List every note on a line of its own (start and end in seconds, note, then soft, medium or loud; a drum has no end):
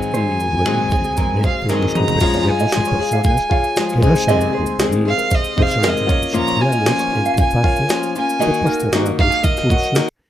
0.00 0.64 G#2 soft
0.00 0.64 D#3 medium
0.00 0.64 F#3 medium
0.00 0.66 G#3 medium
0.00 0.66 C4 medium
0.00 0.81 C4 medium
0.00 0.82 F#4 medium
0.00 0.67 G#4 medium
0.00 0.82 G#4 medium
0.00 0.82 D#5 medium
0.00 1.45 G#5 loud
0.00 shaker soft
0.14 0.41 C5 medium
0.14 shaker medium
0.40 0.65 A#4 medium
0.40 shaker soft
0.65 0.92 G#2 medium
0.65 0.92 D#3 medium
0.65 0.92 F#3 medium
0.65 0.92 G#3 medium
0.65 0.92 C4 loud
0.65 0.79 F#4 medium
0.65 0.91 G#4 medium
0.65 finger snap loud
0.65 shaker medium
0.92 1.16 F#3 soft
0.92 1.17 G#3 soft
0.92 1.18 C4 soft
0.92 1.18 G#4 medium
0.92 kick loud
0.92 shaker soft
1.05 1.17 G#4 medium
1.05 shaker soft
1.17 1.44 F#3 medium
1.17 1.43 G#3 medium
1.17 1.43 C4 medium
1.17 1.41 G#4 medium
1.17 1.43 A#4 medium
1.17 kick medium
1.17 shaker medium
1.42 1.68 F#3 soft
1.42 1.69 G#3 soft
1.42 1.69 C4 soft
1.42 1.69 G#4 medium
1.42 1.56 C5 medium
1.42 1.69 F5 medium
1.42 kick medium
1.42 shaker soft
1.68 2.21 G#2 medium
1.68 2.20 D#3 medium
1.68 2.20 F#3 medium
1.68 2.22 G#3 medium
1.68 2.22 C4 medium
1.68 2.22 G#4 medium
1.68 2.06 A#4 medium
1.68 1.97 D#5 medium
1.68 snare soft
1.68 shaker medium
1.83 high tom medium
1.95 2.19 C4 medium
1.95 2.19 F#4 medium
1.95 2.19 G#4 medium
1.95 2.20 D#5 medium
1.95 2.42 A#5 loud
1.95 mid tom medium
1.95 shaker soft
2.08 floor tom medium
2.08 shaker soft
2.20 2.47 C#3 medium
2.20 2.47 F3 medium
2.20 2.48 G#3 medium
2.20 3.14 F4 medium
2.20 2.47 F4 medium
2.20 3.14 G#4 medium
2.20 2.45 G#4 medium
2.20 3.15 C#5 medium
2.20 kick loud
2.20 crash loud
2.20 shaker medium
2.34 2.47 C#5 medium
2.34 shaker soft
2.42 2.51 A#5 medium
2.46 2.74 F4 soft
2.46 2.73 G#4 medium
2.46 3.25 G#5 loud
2.50 2.74 G#3 soft
2.60 2.73 D#5 medium
2.60 shaker medium
2.72 3.00 F3 medium
2.72 3.00 G#3 medium
2.72 3.00 F4 medium
2.72 snare loud
2.72 shaker medium
2.77 2.98 G#4 medium
2.85 2.99 C#5 medium
2.85 shaker medium
2.99 3.78 G#3 soft
2.99 3.77 F4 medium
2.99 3.79 G#4 medium
3.12 3.37 F5 medium
3.12 shaker medium
3.24 3.99 G#5 loud
3.24 kick loud
3.24 shaker medium
3.38 shaker medium
3.50 4.02 F4 medium
3.50 4.00 G#4 medium
3.50 4.03 C#5 medium
3.50 3.64 F5 medium
3.50 kick loud
3.64 shaker soft
3.76 4.03 F3 medium
3.76 4.04 G#3 medium
3.76 4.04 F4 medium
3.76 4.02 G#4 medium
3.76 snare loud
3.76 shaker medium
3.90 shaker soft
4.01 4.94 C3 medium
4.01 4.28 C4 medium
4.01 4.94 D#4 medium
4.01 4.94 G#4 medium
4.01 4.29 G#4 medium
4.01 4.95 C5 medium
4.01 4.76 G#5 medium
4.01 kick loud
4.01 shaker medium
4.06 4.28 G#3 soft
4.16 shaker medium
4.28 4.54 C3 medium
4.28 4.54 D#3 medium
4.28 4.55 G#3 medium
4.28 4.53 C4 medium
4.28 4.52 G#4 loud
4.28 4.53 D#5 loud
4.28 shaker medium
4.41 shaker soft
4.53 4.79 G#3 soft
4.53 4.80 C4 soft
4.53 4.80 G#4 medium
4.53 4.79 C5 medium
4.67 shaker medium
4.80 5.06 D#3 medium
4.80 5.06 G#3 medium
4.80 5.06 C4 medium
4.80 4.92 G#4 medium
4.80 5.04 G#4 medium
4.80 snare loud
4.80 shaker medium
4.93 shaker medium
5.05 5.81 G#3 soft
5.05 5.83 C4 medium
5.05 5.83 G#4 medium
5.05 5.36 F5 loud
5.18 5.31 A#4 medium
5.18 shaker medium
5.31 5.56 C5 medium
5.31 5.63 D#5 loud
5.31 kick loud
5.31 shaker medium
5.45 shaker medium
5.56 6.09 C3 medium
5.56 6.09 D#4 medium
5.56 6.09 G#4 medium
5.56 6.10 C5 medium
5.56 5.70 D#5 medium
5.56 kick loud
5.62 5.90 F5 loud
5.71 shaker soft
5.82 6.09 D#3 medium
5.82 6.09 G#3 medium
5.82 6.09 C4 medium
5.82 6.08 G#4 medium
5.82 6.20 A#4 medium
5.82 snare loud
5.82 shaker medium
5.89 6.37 D#5 loud
5.97 shaker soft
6.07 6.32 A#3 soft
6.07 6.33 C#4 medium
6.07 7.00 F4 medium
6.07 6.33 F4 medium
6.07 7.00 A#4 medium
6.07 7.01 C#5 loud
6.07 kick loud
6.07 shaker medium
6.23 shaker medium
6.33 6.60 A#2 medium
6.33 6.60 F3 medium
6.33 6.60 A#3 medium
6.33 6.60 C#4 loud
6.33 6.58 F4 loud
6.33 shaker medium
6.37 6.63 A#5 loud
6.48 6.60 C#5 medium
6.48 shaker soft
6.59 6.85 A#3 medium
6.59 6.85 C#4 medium
6.59 6.86 F4 medium
6.59 7.39 G#5 loud
6.73 6.86 D#5 medium
6.73 shaker medium
6.85 7.12 F3 medium
6.85 7.12 A#3 medium
6.85 7.12 C#4 medium
6.85 7.11 F4 medium
6.85 snare loud
6.85 shaker medium
6.99 7.12 C#5 medium
6.99 shaker medium
7.12 7.89 A#3 soft
7.12 7.89 C#4 medium
7.12 7.90 F4 medium
7.26 7.50 F5 medium
7.26 shaker medium
7.38 8.13 G#5 loud
7.38 kick loud
7.38 shaker medium
7.51 shaker medium
7.64 8.33 F4 medium
7.64 8.33 A#4 medium
7.64 8.34 C#5 medium
7.64 7.76 F5 medium
7.64 kick loud
7.77 shaker soft
7.88 8.15 F3 medium
7.88 8.16 A#3 medium
7.88 8.16 C#4 medium
7.88 8.15 F4 medium
7.88 snare loud
7.88 shaker medium
8.03 shaker soft
8.16 8.39 A#3 medium
8.16 8.40 C#4 medium
8.16 8.41 F4 medium
8.16 8.91 G#5 loud
8.16 shaker medium
8.30 shaker medium
8.39 8.66 D#3 medium
8.39 8.67 A#3 medium
8.39 8.65 D#4 medium
8.39 9.33 F#4 medium
8.39 8.64 F#4 medium
8.39 9.33 A#4 medium
8.39 8.66 D#5 loud
8.39 9.34 D#5 medium
8.39 shaker medium
8.54 shaker soft
8.65 8.93 A#3 soft
8.65 8.93 D#4 medium
8.65 8.92 F#4 medium
8.65 8.91 A#4 medium
8.65 shaker soft
8.80 shaker medium
8.92 9.19 D#3 medium
8.92 9.20 A#3 medium
8.92 9.19 D#4 medium
8.92 9.05 F#4 medium
8.92 snare loud
8.92 shaker medium
8.96 9.18 F#4 medium
9.06 shaker medium
9.19 9.95 A#3 soft
9.19 9.96 D#4 medium
9.19 9.96 F#4 medium
9.19 9.46 F5 loud
9.19 kick loud
9.30 9.42 G#4 medium
9.30 shaker medium
9.43 9.68 A#4 medium
9.43 10.09 D#5 loud
9.43 kick loud
9.43 shaker medium
9.57 snare soft
9.57 shaker medium
9.69 10.09 F#4 medium
9.69 10.09 A#4 medium
9.69 9.82 C#5 medium
9.69 10.09 F#5 medium
9.69 kick loud
9.69 shaker medium
9.84 shaker soft
9.95 10.09 D#3 medium
9.95 10.09 A#3 medium
9.95 10.09 D#4 medium
9.95 10.09 F#4 medium
9.95 10.09 A#4 medium
9.95 snare loud
9.95 shaker medium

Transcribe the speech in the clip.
y, bueno, finalmente nos convertiremos en personas que no saben convivir, personas antisociales e incapaces de postergar los impulsos